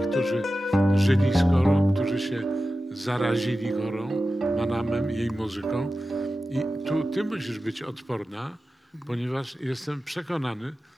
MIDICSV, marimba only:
0, 0, Header, 1, 2, 480
1, 0, Start_track
1, 0, Key_signature, -3, "minor"
1, 0, Tempo, 612245
1, 1535, Time_signature, 4, 2, 24, 8
1, 8541, End_track
2, 0, Start_track
2, 0, Title_t, "Marimba"
2, 0, Program_c, 0, 12
2, 0, Note_on_c, 0, 56, 79
2, 0, Note_on_c, 0, 62, 69
2, 0, Note_on_c, 0, 65, 72
2, 0, Note_on_c, 0, 74, 86
2, 157, Note_off_c, 0, 56, 0
2, 157, Note_off_c, 0, 62, 0
2, 158, Note_off_c, 0, 65, 0
2, 159, Note_off_c, 0, 74, 0
2, 571, Note_on_c, 0, 59, 98
2, 572, Note_on_c, 0, 62, 92
2, 574, Note_on_c, 0, 67, 85
2, 575, Note_on_c, 0, 74, 109
2, 908, Note_off_c, 0, 59, 0
2, 909, Note_off_c, 0, 62, 0
2, 909, Note_off_c, 0, 67, 0
2, 910, Note_off_c, 0, 74, 0
2, 935, Note_on_c, 0, 59, 83
2, 937, Note_on_c, 0, 62, 73
2, 938, Note_on_c, 0, 67, 73
2, 940, Note_on_c, 0, 74, 89
2, 1265, Note_off_c, 0, 59, 0
2, 1266, Note_off_c, 0, 62, 0
2, 1267, Note_off_c, 0, 67, 0
2, 1267, Note_off_c, 0, 74, 0
2, 1292, Note_on_c, 0, 59, 79
2, 1293, Note_on_c, 0, 62, 72
2, 1295, Note_on_c, 0, 67, 74
2, 1297, Note_on_c, 0, 74, 87
2, 1515, Note_off_c, 0, 59, 0
2, 1516, Note_off_c, 0, 62, 0
2, 1517, Note_off_c, 0, 67, 0
2, 1518, Note_off_c, 0, 74, 0
2, 1533, Note_on_c, 0, 60, 93
2, 1533, Note_on_c, 0, 63, 86
2, 1535, Note_on_c, 0, 67, 89
2, 1537, Note_on_c, 0, 74, 101
2, 1869, Note_off_c, 0, 60, 0
2, 1869, Note_off_c, 0, 63, 0
2, 1870, Note_off_c, 0, 67, 0
2, 1871, Note_off_c, 0, 74, 0
2, 1898, Note_on_c, 0, 60, 75
2, 1900, Note_on_c, 0, 63, 68
2, 1901, Note_on_c, 0, 67, 69
2, 1903, Note_on_c, 0, 74, 81
2, 2077, Note_off_c, 0, 60, 0
2, 2078, Note_off_c, 0, 63, 0
2, 2078, Note_off_c, 0, 67, 0
2, 2079, Note_off_c, 0, 74, 0
2, 2494, Note_on_c, 0, 56, 89
2, 2495, Note_on_c, 0, 63, 86
2, 2497, Note_on_c, 0, 65, 87
2, 2499, Note_on_c, 0, 72, 102
2, 2830, Note_off_c, 0, 56, 0
2, 2830, Note_off_c, 0, 63, 0
2, 2831, Note_off_c, 0, 65, 0
2, 2832, Note_off_c, 0, 72, 0
2, 2859, Note_on_c, 0, 56, 75
2, 2860, Note_on_c, 0, 63, 69
2, 2861, Note_on_c, 0, 65, 70
2, 2863, Note_on_c, 0, 72, 86
2, 3187, Note_off_c, 0, 56, 0
2, 3188, Note_off_c, 0, 63, 0
2, 3188, Note_off_c, 0, 65, 0
2, 3189, Note_off_c, 0, 72, 0
2, 3213, Note_on_c, 0, 56, 75
2, 3214, Note_on_c, 0, 63, 72
2, 3215, Note_on_c, 0, 65, 72
2, 3218, Note_on_c, 0, 72, 82
2, 3436, Note_off_c, 0, 56, 0
2, 3436, Note_off_c, 0, 63, 0
2, 3437, Note_off_c, 0, 65, 0
2, 3438, Note_off_c, 0, 72, 0
2, 3455, Note_on_c, 0, 41, 93
2, 3456, Note_on_c, 0, 56, 85
2, 3457, Note_on_c, 0, 62, 85
2, 3458, Note_on_c, 0, 65, 83
2, 3459, Note_on_c, 0, 74, 106
2, 3790, Note_off_c, 0, 41, 0
2, 3790, Note_off_c, 0, 56, 0
2, 3791, Note_off_c, 0, 62, 0
2, 3791, Note_off_c, 0, 65, 0
2, 3792, Note_off_c, 0, 74, 0
2, 3820, Note_on_c, 0, 41, 72
2, 3821, Note_on_c, 0, 56, 66
2, 3822, Note_on_c, 0, 62, 69
2, 3824, Note_on_c, 0, 65, 63
2, 3824, Note_on_c, 0, 74, 81
2, 3998, Note_off_c, 0, 41, 0
2, 3998, Note_off_c, 0, 56, 0
2, 3998, Note_off_c, 0, 62, 0
2, 3999, Note_off_c, 0, 74, 0
2, 4000, Note_off_c, 0, 65, 0
2, 4414, Note_on_c, 0, 59, 91
2, 4415, Note_on_c, 0, 62, 80
2, 4417, Note_on_c, 0, 67, 84
2, 4418, Note_on_c, 0, 74, 101
2, 4749, Note_off_c, 0, 59, 0
2, 4750, Note_off_c, 0, 62, 0
2, 4751, Note_off_c, 0, 67, 0
2, 4751, Note_off_c, 0, 74, 0
2, 4780, Note_on_c, 0, 59, 72
2, 4782, Note_on_c, 0, 62, 68
2, 4783, Note_on_c, 0, 67, 68
2, 4785, Note_on_c, 0, 74, 79
2, 5108, Note_off_c, 0, 59, 0
2, 5109, Note_off_c, 0, 62, 0
2, 5109, Note_off_c, 0, 67, 0
2, 5110, Note_off_c, 0, 74, 0
2, 5134, Note_on_c, 0, 59, 74
2, 5136, Note_on_c, 0, 62, 65
2, 5137, Note_on_c, 0, 67, 65
2, 5139, Note_on_c, 0, 74, 82
2, 5356, Note_off_c, 0, 59, 0
2, 5357, Note_off_c, 0, 62, 0
2, 5358, Note_off_c, 0, 67, 0
2, 5359, Note_off_c, 0, 74, 0
2, 5371, Note_on_c, 0, 60, 86
2, 5375, Note_on_c, 0, 63, 75
2, 5377, Note_on_c, 0, 67, 77
2, 5380, Note_on_c, 0, 74, 92
2, 7922, Note_off_c, 0, 60, 0
2, 7925, Note_off_c, 0, 63, 0
2, 7928, Note_off_c, 0, 67, 0
2, 7931, Note_off_c, 0, 74, 0
2, 8541, End_track
0, 0, End_of_file